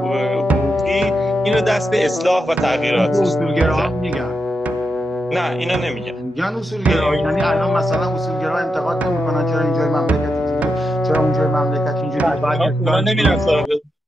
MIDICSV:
0, 0, Header, 1, 4, 480
1, 0, Start_track
1, 0, Key_signature, 2, "minor"
1, 0, Tempo, 1039861
1, 235, Time_signature, 3, 2, 24, 8
1, 2155, Tempo, 1090909
1, 4075, Tempo, 1052632
1, 6183, End_track
2, 0, Start_track
2, 0, Title_t, "Bassoon"
2, 0, Program_c, 0, 70
2, 10, Note_on_c, 0, 55, 84
2, 735, Note_on_c, 0, 54, 79
2, 742, Note_off_c, 0, 55, 0
2, 913, Note_on_c, 0, 55, 67
2, 920, Note_off_c, 0, 54, 0
2, 955, Note_on_c, 0, 54, 65
2, 962, Note_off_c, 0, 55, 0
2, 996, Note_on_c, 0, 52, 68
2, 1003, Note_off_c, 0, 54, 0
2, 1033, Note_on_c, 0, 54, 68
2, 1040, Note_off_c, 0, 52, 0
2, 1073, Note_off_c, 0, 54, 0
2, 1204, Note_on_c, 0, 50, 81
2, 1688, Note_on_c, 0, 47, 58
2, 1695, Note_off_c, 0, 50, 0
2, 1702, Note_on_c, 0, 48, 48
2, 1709, Note_off_c, 0, 47, 0
2, 1744, Note_on_c, 0, 47, 65
2, 1751, Note_off_c, 0, 48, 0
2, 2886, Note_off_c, 0, 47, 0
2, 3130, Note_on_c, 0, 55, 90
2, 3604, Note_on_c, 0, 54, 80
2, 3610, Note_off_c, 0, 55, 0
2, 4075, Note_on_c, 0, 52, 79
2, 4081, Note_off_c, 0, 54, 0
2, 4559, Note_on_c, 0, 50, 81
2, 4566, Note_off_c, 0, 52, 0
2, 4802, Note_on_c, 0, 54, 91
2, 4809, Note_off_c, 0, 50, 0
2, 5757, Note_off_c, 0, 54, 0
2, 5997, Note_on_c, 0, 55, 93
2, 6183, Note_off_c, 0, 55, 0
2, 6183, End_track
3, 0, Start_track
3, 0, Title_t, "Ambient pad"
3, 0, Program_c, 1, 92
3, 0, Note_on_c, 1, 47, 51
3, 3123, Note_off_c, 1, 47, 0
3, 3128, Note_on_c, 1, 47, 51
3, 6183, Note_off_c, 1, 47, 0
3, 6183, End_track
4, 0, Start_track
4, 0, Title_t, "Frame drum"
4, 231, Note_on_c, 9, 64, 62
4, 278, Note_off_c, 9, 64, 0
4, 471, Note_on_c, 9, 64, 47
4, 517, Note_off_c, 9, 64, 0
4, 707, Note_on_c, 9, 64, 48
4, 753, Note_off_c, 9, 64, 0
4, 1188, Note_on_c, 9, 64, 54
4, 1234, Note_off_c, 9, 64, 0
4, 1664, Note_on_c, 9, 64, 60
4, 1711, Note_off_c, 9, 64, 0
4, 1905, Note_on_c, 9, 64, 47
4, 1952, Note_off_c, 9, 64, 0
4, 2150, Note_on_c, 9, 64, 43
4, 2194, Note_off_c, 9, 64, 0
4, 2627, Note_on_c, 9, 64, 47
4, 2671, Note_off_c, 9, 64, 0
4, 3117, Note_on_c, 9, 64, 69
4, 3161, Note_off_c, 9, 64, 0
4, 3358, Note_on_c, 9, 64, 47
4, 3402, Note_off_c, 9, 64, 0
4, 3592, Note_on_c, 9, 64, 50
4, 3636, Note_off_c, 9, 64, 0
4, 4065, Note_on_c, 9, 64, 53
4, 4111, Note_off_c, 9, 64, 0
4, 4558, Note_on_c, 9, 64, 64
4, 4603, Note_off_c, 9, 64, 0
4, 4799, Note_on_c, 9, 64, 56
4, 4845, Note_off_c, 9, 64, 0
4, 5040, Note_on_c, 9, 64, 51
4, 5086, Note_off_c, 9, 64, 0
4, 5519, Note_on_c, 9, 64, 59
4, 5565, Note_off_c, 9, 64, 0
4, 5998, Note_on_c, 9, 64, 72
4, 6044, Note_off_c, 9, 64, 0
4, 6183, End_track
0, 0, End_of_file